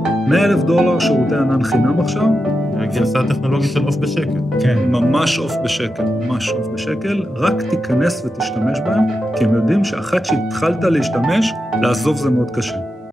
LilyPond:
<<
  \new Staff \with { instrumentName = "Felt piano" } { \time 3/4 \key a \dorian \tempo 4 = 125 g''4. fis''8 e''4 | r8 fis''4 e''8 d''4 | b'2 r4 | b'8 c''8 d''4 e''4 |
d''4 c''4. r8 | b'8 c''8 d''4 fis''8 e''16 d''16 | e''16 fis''16 e''16 c''16 d''4. r8 | fis''4. e''16 g''16 a''4 |
fis''2 e''4 | }
  \new Staff \with { instrumentName = "Felt piano" } { \clef bass \time 3/4 \key a \dorian a,8 <e a c'>8 <e a c'>8 <e a c'>8 <e a c'>8 <e a c'>8 | a,8 <d g d'>8 <d g d'>8 <d g d'>8 <d g d'>8 <d g d'>8 | a,8 <d g d'>8 <d g d'>8 <d g d'>8 <d g d'>8 <d g d'>8 | a,4 e2 |
a,4 a2 | a,4 fis2 | a,4 a2 | a,4 e2 |
a,4 a2 | }
>>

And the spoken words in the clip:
100 אלף דולר שירותי ענן חינם עכשיו. הגרסה הטכנולוגית של עוף בשקל. כן. ממש עוף בשקל, ממש עוף בשקל, רק תיכנס ותשתמש בהם, כי הם יודעים שאחת שהתחלת להשתמש, לעזוב זה מאוד קשה.